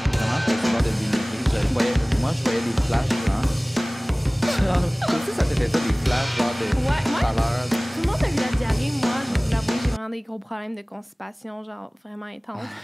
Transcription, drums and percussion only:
0.05 kick medium
0.13 kick loud
0.13 crash medium
0.47 snare medium
0.63 snare medium
0.79 kick loud
0.79 open hi-hat medium
1.13 snare loud
1.13 open hi-hat medium
1.46 kick loud
1.46 open hi-hat medium
1.63 kick medium
1.79 snare loud
1.79 open hi-hat medium
1.95 kick medium
2.12 kick loud
2.12 open hi-hat medium
2.45 snare loud
2.45 open hi-hat medium
2.77 kick loud
2.77 open hi-hat medium
2.94 kick medium
3.10 snare loud
3.10 open hi-hat medium
3.27 kick medium
3.43 kick loud
3.43 open hi-hat medium
3.76 snare loud
3.76 open hi-hat medium
4.09 kick loud
4.09 open hi-hat medium
4.25 kick medium
4.42 snare loud
4.42 open hi-hat medium
4.58 kick medium
4.74 kick loud
4.74 open hi-hat medium
5.08 snare loud
5.08 open hi-hat medium
5.40 kick loud
5.40 open hi-hat medium
5.57 kick medium
5.74 snare loud
5.74 open hi-hat medium
5.90 kick loud
6.05 kick medium
6.05 crash medium
6.39 snare loud
6.39 open hi-hat medium
6.72 kick loud
6.72 open hi-hat medium
6.89 kick medium
7.05 snare loud
7.05 open hi-hat medium
7.22 kick medium
7.38 kick loud
7.38 open hi-hat medium
7.71 snare loud
7.71 open hi-hat medium
8.04 kick loud
8.04 open hi-hat medium
8.20 kick medium
8.37 snare loud
8.37 open hi-hat medium
8.53 kick medium
8.70 kick loud
8.70 open hi-hat medium
9.03 snare loud
9.03 open hi-hat medium
9.35 kick loud
9.35 open hi-hat medium
9.52 kick medium
9.68 snare loud
9.68 open hi-hat medium
9.85 kick medium

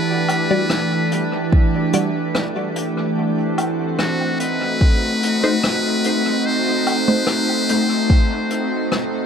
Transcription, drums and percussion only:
0.28 closed hi-hat medium
0.28 low woodblock medium
0.70 cross-stick medium
1.12 closed hi-hat medium
1.52 kick loud
1.93 closed hi-hat medium
2.35 cross-stick medium
2.76 closed hi-hat medium
3.58 closed hi-hat medium
3.58 low woodblock medium
3.99 cross-stick medium
4.40 closed hi-hat medium
4.81 kick loud
5.23 closed hi-hat medium
5.64 cross-stick medium
6.04 closed hi-hat medium
6.87 closed hi-hat medium
6.87 low woodblock medium
7.27 cross-stick medium
7.69 closed hi-hat medium
8.10 kick loud
8.50 closed hi-hat medium
8.92 cross-stick medium

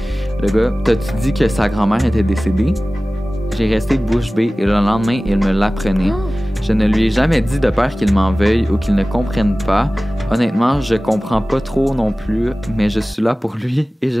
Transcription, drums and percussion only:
0.47 mid tom medium
0.47 cabasa medium
0.86 cross-stick medium
1.08 mid tom medium
1.23 cabasa medium
1.62 kick loud
1.99 mid tom medium
1.99 cabasa medium
2.37 cross-stick medium
2.76 cabasa medium
3.51 mid tom medium
3.51 cabasa medium
3.89 cross-stick medium
4.12 mid tom medium
4.28 cabasa medium
4.66 kick loud
5.04 cabasa medium
5.42 cross-stick medium
5.80 cabasa medium
6.55 mid tom medium
6.55 cabasa medium
6.93 cross-stick medium
7.16 mid tom medium
7.32 cabasa medium
7.70 kick loud
8.07 mid tom medium
8.07 cabasa medium
8.46 cross-stick medium
8.83 cabasa medium
9.60 mid tom medium
9.60 cabasa medium
9.97 cross-stick medium
10.20 mid tom medium
10.35 cabasa medium
10.73 kick loud
11.11 cabasa medium
11.50 cross-stick medium
11.87 cabasa medium
12.63 mid tom medium
12.63 cabasa medium
13.00 cross-stick medium

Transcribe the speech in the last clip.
le gars, t'as-tu dit que sa grand-mère était décédée? J'ai resté bouche bée et le lendemain, il me l'apprenait. Oh. Je ne lui ai jamais dit de peur qu'il m'en veuille ou qu'il ne comprenne pas. Honnêtement, je comprends pas trop non plus, mais je suis là pour lui et je